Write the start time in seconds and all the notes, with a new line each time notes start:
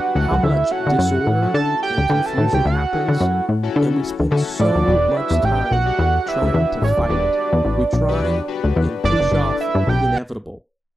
Already playing: D4 F#4 G4 B4 F#5
0.15 D2 C#4 E4 F#4 A4 F#5
0.31 C#2
0.43 D2 E5
0.70 C#4 E4 F#4 A4 F#5
0.86 D3
0.98 F#2
1.27 A2
1.42 C#4 E4 F#4 A4
1.54 D3 A5
1.83 G5
1.97 D2
2.09 D3 C#4 E4 F#4 B4
2.26 A5
2.38 A2
2.53 C#2 G5
2.65 D2 F#5
2.93 C#4 E4 F#4 G#4
3.00 A4
3.08 D3
3.20 F#2
3.49 A2
3.63 C#4 E4 F#4 A4
3.76 D3
4.19 D2
4.31 D3 C#4 E4 F#4 A4
4.60 A2 D5
4.75 D#2
4.87 E1 D4 F#4 G4 B4
5.17 E5
5.30 E2
5.43 A1 G5
5.71 B1 F#5
5.86 D4 F#4 G4 A4
5.99 E2
6.26 D4 F#4 G4 B4 E5
6.42 D2
6.54 E2
6.82 A1 D5
6.97 D#1
7.09 E1 D4 F#4 G4 B4
7.53 E2
7.65 A1
7.93 B1
8.08 D4 F#4 G4 B4
8.20 E2
8.48 D4 F#4 G4 B4
8.64 D2
8.76 E2
9.03 G1 D4 E4 A4 B4 D5
9.19 F#1
9.31 G1
9.61 E5
9.75 G2
9.87 B1 G5
10.15 D2